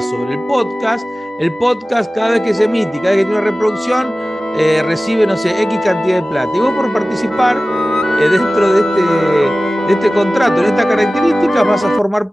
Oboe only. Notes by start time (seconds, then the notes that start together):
Already playing: B5
0.57 B5
1.41 B5
2.18 E5
2.93 E5
3.66 E5
4.03 E5
4.41 E5
5.13 E5
5.86 E5
6.57 B4
7.31 B4
8.03 B4
8.38 B4
8.73 B4
9.42 B4
10.11 B4
10.45 D5
10.62 B4
10.79 D5
10.96 B4
11.14 D5
11.31 B4
11.48 D5
11.65 B4
11.82 D5